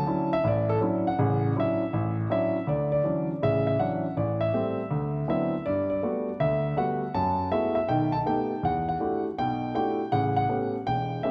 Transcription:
Already playing: A5
0.07 F#3 C#4 D4 E4
0.33 E5
0.44 A1 D5
0.69 A4
0.81 F#3 C#4 D4 E4
1.07 F#5
1.19 A1 C#3
1.56 F#3 C#4 D4 E4 E5
1.93 A1
2.30 F#3 C#4 D4 E4 E5
2.67 D2 D5
2.92 D5
3.04 E3 F#3 C#4 D4
3.42 A1 C#3 E5
3.67 E5
3.79 E3 F#3 C#4 D4 F#5
4.17 A1 D5
4.41 E5
4.53 G3 A3 C4
4.91 D2
5.28 F#3 B3 C4 D4 E4 E5
5.66 G2 D5
5.90 D5
6.03 G3 A3 B3 F#4
6.40 D2 E5
6.76 G3 A3 B3 F#4 F#5
7.14 F#2 F#3 A5
7.51 G#3 A3 B3 E4 F#4 E5
7.75 E5
7.88 B1 D#3 G5
8.12 A5
8.26 A3 B3 D#4 G4 G5
8.63 E2 F#5
8.89 F#5
9.00 A3 D4 E4 F#4 G4
9.38 B1 B2 G5
9.74 A3 D4 E4 F#4 G4 G5
10.12 A1 C#3 F#5
10.36 F#5
10.49 A3 B3 C#4 G4
10.87 E1 G5
11.23 A3 B3 C#4 G4 E5

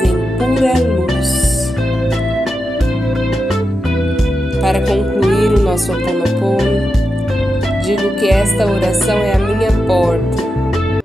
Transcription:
Already playing: A4
0.02 A1 A2 G3 C4 E4 G4, kick, closed hi-hat
0.06 E4 C5
0.40 C5, closed hi-hat
0.56 G3 C4 E4, cross-stick
0.74 E2, cross-stick, closed hi-hat
1.08 C2 A2 G3 C4 E4 D5, cross-stick, closed hi-hat
1.43 B1, kick, closed hi-hat
1.76 A1 A2 G3 C4 E4 C5, closed hi-hat
2.10 A2 G3 C4 E5, cross-stick, closed hi-hat
2.14 E4
2.46 D5, cross-stick, closed hi-hat
2.63 G3 C4 E4
2.78 A1 C3 G3 D4 E4 G4 C5, kick, closed hi-hat
2.82 C4 E4
3.15 C5, closed hi-hat
3.32 G3 C4 E4, cross-stick
3.50 G2 A4, cross-stick, closed hi-hat
3.83 E2 C3 G3 C4 B4, closed hi-hat
3.87 E4
4.18 D2, kick, closed hi-hat
4.52 C2 C3 G3 C4 E4, closed hi-hat
4.86 C3 G3 C4, cross-stick, closed hi-hat
4.90 E4
5.20 A1 A2 F3 C4 E4 F4 A4, cross-stick, closed hi-hat
5.24 C4 D4 A4
5.56 kick, closed hi-hat
5.76 G4
5.91 C5, closed hi-hat
6.07 F3 C4 D4, cross-stick
6.25 A2, cross-stick, closed hi-hat
6.59 C2 A2 F3 C4 D4 D5, cross-stick, closed hi-hat
6.94 A1, kick, closed hi-hat
7.27 G1 A2 F3 C4 C5, closed hi-hat
7.32 D4
7.61 A2 F3 E5, cross-stick, closed hi-hat
7.65 C4 D4
7.98 D5, cross-stick, closed hi-hat
8.15 F3 C4 D4
8.29 A1 A2 G3 E4 G4, kick, closed hi-hat
8.34 G3 B3 E4 B4
8.65 C5, closed hi-hat
8.82 E4, cross-stick
8.86 G3 B3
9.01 B1 B4, cross-stick, closed hi-hat
9.34 G1 A2 G3, kick, closed hi-hat
9.38 B3 E4 A4
9.66 A1 A2 G3 C4 E4 G4, kick, closed hi-hat
9.71 C4 E4 B4
9.87 G1
10.03 A1 A2 G3 C4 E4, closed hi-hat
10.21 B1
10.36 A2 G3 C4, cross-stick, closed hi-hat
10.41 E4
10.56 C2
10.73 F1 A4, cross-stick, closed hi-hat
10.90 G1 C4 E4
10.94 G3

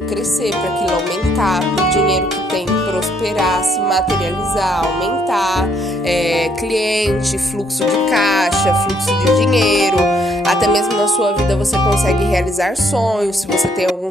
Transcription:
Already playing: D2 D3
0.52 F4 G4 A#4
0.88 D#4
0.99 D#4
1.07 D4
1.22 D2 D3
1.61 D#4
1.78 F#4
1.94 D4 F#4 A4
2.31 G4
2.50 D#4
2.65 A1 A3 D4
3.02 D#4
3.38 D4 F#4 A4
4.08 G1 G3 G4
4.81 F4 G4 A#4
5.55 D2 D3
6.31 F4 G4 A#4
7.05 C2 C3
7.80 C4 D#4 G4
7.88 D4
7.94 D#4
8.16 F4
8.52 G2 G3 G4
8.88 G2 G4
9.07 B4
9.24 C4 D#4 G4 C5
9.61 G#4
9.75 G#4
9.80 G4
9.95 F2 F3 F4
10.45 G4
10.66 F4 G#4 G5
10.90 G#4
11.36 C2 C3 F4
11.72 C2 G4
11.92 F4
12.06 F4 G4 G#4
12.78 G2 G3
13.49 D#4 F4 G4 B4

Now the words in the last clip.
crescer, para aquilo aumentar, para o dinheiro que tem prosperar, se materializar, aumentar, é, cliente, fluxo de caixa, fluxo de dinheiro. Até mesmo na sua vida você consegue realizar sonhos, se você tem algum